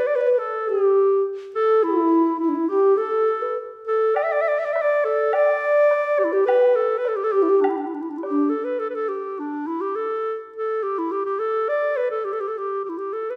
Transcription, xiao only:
0.14 B4
0.21 D5
0.27 B4
0.38 A4
0.69 G4
1.54 A4
1.84 E4
2.42 E4
2.49 D4
2.55 E4
2.69 G4
2.97 A4
3.42 B4
3.86 A4
4.82 D5
5.34 D5
6.33 G4
6.48 B4
7.34 G4
7.42 E4
7.49 G4
8.30 D4

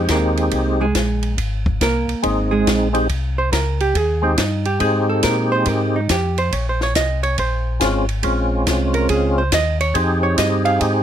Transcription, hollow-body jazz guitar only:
0.11 A#3 A#4
0.81 G#3 G#4
1.82 A#3 A#4
2.51 G#3 G#4
3.38 C5
3.53 A#4
3.81 G4
3.97 G#4
4.23 C4
4.39 D#4
4.66 G4
4.81 G#4
5.10 A4
5.24 A#4
5.52 C5
5.68 A#4
5.96 D#4
6.11 G4
6.38 C5
6.54 C#5
6.69 C5
6.83 C#5
6.96 D#5
7.23 C#5
7.39 C5
8.95 A#4
9.10 G#4
9.38 C5
9.54 D#5
9.81 C#5
9.96 C5
10.23 C#5
10.39 D#5
10.65 F5
10.81 D#5

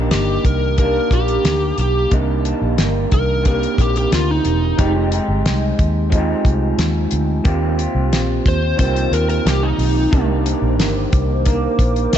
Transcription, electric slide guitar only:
0.12 G4
0.45 A#4
0.79 A#4
1.13 G4
1.81 G4
3.14 A#4
3.48 A#4
3.81 G4
3.98 G4
4.14 F4
4.31 D#4
8.48 C5
8.80 C5
9.13 A#4
9.30 A#4
9.46 G4
9.63 D#4

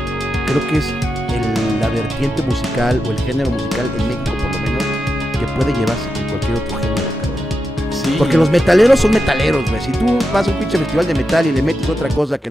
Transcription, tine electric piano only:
Already playing: A#3 C#4 F#4 C#5
0.34 A#3 C#4 F#4 C#5
1.28 A#3 C#4 F#4 C#5
1.83 A2 A3 C#4 E4 C#5
2.50 A3 C#4 E4 C#5
3.44 A3 C#4 E4 B4
3.52 C#5
4.26 C#3 G#3 C#4 D#4 C#5
4.66 G#3 C#4 D#4 C#5
5.61 G#3 C#4 D#4 C#5
6.42 C#3 G#3 C#4 D#4 C#5
6.81 G#3 C#4 D#4 C#5
7.77 G#3 C#4 D#4 C#5
8.58 A#3 C#4 F#4 C#5
8.98 A#3 C#4 F#4 C#5
9.94 A#3 C#4 F#4 C#5
10.47 A2 A3 C#4 E4 C#5
11.15 A3 C#4 E4 C#5
11.82 A#2 G#3 D4 F4 A#4
12.10 D5

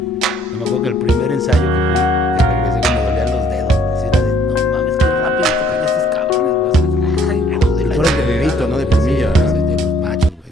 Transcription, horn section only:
1.52 C#3 A#3 F#4
2.39 F#3 F4 A#4
5.00 D#3 C4 F#4

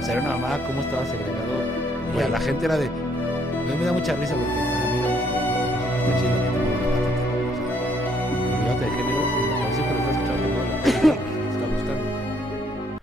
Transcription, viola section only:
Already playing: B3 E4
4.30 D4 F#4
8.84 D4 G4
9.60 D4 G4
11.17 C4 F#4
11.97 C4
12.36 C#4
12.76 C4

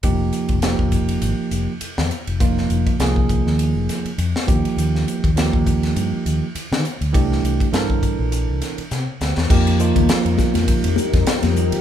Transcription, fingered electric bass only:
0.04 F1
0.49 F1
0.79 F1
1.21 G#1
1.51 F1
1.81 muted fingered electric bass stroke
1.98 F2
2.27 F1
2.70 F1
2.99 C2
3.46 D#2
3.75 F1
4.05 muted fingered electric bass stroke
4.18 F2
4.48 D#2
4.77 D#2
5.24 D#2
5.54 D#2
5.96 G2
6.13 muted fingered electric bass stroke
6.26 D#2
6.55 muted fingered electric bass stroke
6.72 D#3
7.01 D2
7.14 C2
7.43 C2
7.73 G2
8.19 A#1
8.48 C2
8.78 muted fingered electric bass stroke
8.91 C3
9.21 D2
9.37 E2
9.50 F2
9.96 D#2
10.09 muted fingered electric bass stroke
10.25 F2
10.55 F2
10.84 F2
11.14 F2
11.27 muted fingered electric bass stroke
11.43 F2
11.73 F3

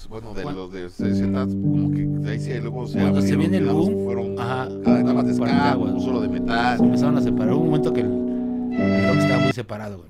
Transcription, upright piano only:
0.99 G2
1.63 D3
2.94 G2
3.58 G3
4.86 B1
5.52 F#2
6.79 B1
7.45 F#3
8.78 G2
9.11 D3
9.43 G3

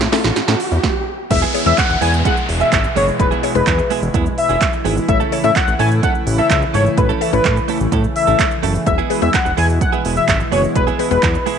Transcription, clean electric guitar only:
0.00 muted clean electric guitar stroke
0.12 A3 C#4 E4 A4
0.24 A3 C#4 E4 A4
0.48 A3 C#4 E4 A4
0.60 muted clean electric guitar stroke
0.71 muted clean electric guitar stroke
1.30 muted clean electric guitar stroke
1.42 G#3 B3 E4 G#4
1.54 G#3 B3 E4 G#4
1.66 muted clean electric guitar stroke
1.78 muted clean electric guitar stroke
1.89 muted clean electric guitar stroke
2.01 G#3 B3 E4 G#4
2.13 muted clean electric guitar stroke
2.25 G#3 B3 E4 G#4
2.37 muted clean electric guitar stroke
2.48 muted clean electric guitar stroke
2.60 G#3 B3 E4 G#4
2.84 muted clean electric guitar stroke
2.96 G#3 B3 E4 G#4
3.08 muted clean electric guitar stroke
3.19 muted clean electric guitar stroke
3.31 G#3 B3 E4 G#4
3.43 G#3 B3 E4 G#4
3.55 muted clean electric guitar stroke
3.67 muted clean electric guitar stroke
3.78 muted clean electric guitar stroke
3.90 G#3 B3 E4 G#4
4.02 muted clean electric guitar stroke
4.14 G#3 B3 E4 G#4
4.26 muted clean electric guitar stroke
4.38 muted clean electric guitar stroke
4.49 G#3 B3 E4 G#4
4.73 muted clean electric guitar stroke
4.85 G#3 B3 E4 G#4
4.97 muted clean electric guitar stroke
5.08 muted clean electric guitar stroke
5.20 A3 C#4 E4 A4
5.32 A3 C#4 E4 A4
5.44 muted clean electric guitar stroke
5.56 muted clean electric guitar stroke
5.68 muted clean electric guitar stroke
5.79 A3 C#4 E4 A4
5.91 muted clean electric guitar stroke
6.03 A3 C#4 E4 A4
6.15 muted clean electric guitar stroke
6.27 muted clean electric guitar stroke
6.38 A3 C#4 E4 A4
6.62 muted clean electric guitar stroke
6.74 A3 C#4 E4 A4
6.86 muted clean electric guitar stroke
6.98 muted clean electric guitar stroke
7.09 A3 C#4 E4 A4
7.21 A3 C#4 E4 A4
7.33 muted clean electric guitar stroke
7.45 muted clean electric guitar stroke
7.56 muted clean electric guitar stroke
7.68 A3 C#4 E4 A4
7.80 muted clean electric guitar stroke
7.92 A3 C#4 E4 A4
8.04 muted clean electric guitar stroke
8.16 muted clean electric guitar stroke
8.27 A3 C#4 E4 A4
8.51 muted clean electric guitar stroke
8.63 A3 C#4 E4 A4
8.75 muted clean electric guitar stroke
8.86 muted clean electric guitar stroke
8.98 G#3 B3 E4 G#4
9.10 G#3 B3 E4 G#4
9.22 muted clean electric guitar stroke
9.33 muted clean electric guitar stroke
9.45 muted clean electric guitar stroke
9.57 G#3 B3 E4 G#4
9.69 muted clean electric guitar stroke
9.81 muted clean electric guitar stroke
9.92 G#3 B3 E4 G#4
10.04 G#3 B3 E4 G#4
10.16 muted clean electric guitar stroke
10.40 muted clean electric guitar stroke
10.52 G#3 B3 E4 G#4
10.63 muted clean electric guitar stroke
10.75 muted clean electric guitar stroke
10.87 G#3 B3 E4 G#4
10.99 G#3 B3 E4 G#4
11.23 muted clean electric guitar stroke
11.34 muted clean electric guitar stroke
11.46 G#3 B3 E4 G#4

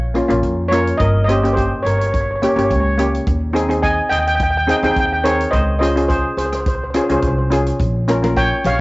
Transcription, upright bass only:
Already playing: A#1
0.31 A#1
0.43 F2
1.00 G1
1.85 G1
2.56 G1
2.71 C#2
3.27 D#2
4.11 D#2
4.83 D#2
4.96 D#2
5.53 C#2
6.37 C#2
7.09 C#2
7.22 C2
7.80 A#1
8.65 A#1

